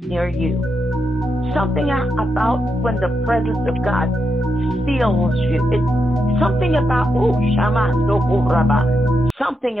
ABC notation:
X:1
M:4/4
L:1/16
Q:1/4=52
K:B
V:1 name="Pipe organ"
B,, F, B D B, F, B D B, F, B D B, F, B D | B,, G, B E B, G, B E B, G, B E B, G, B E |]
V:2 name="Pipe organ" clef=bass
B,,,16 | B,,,16 |]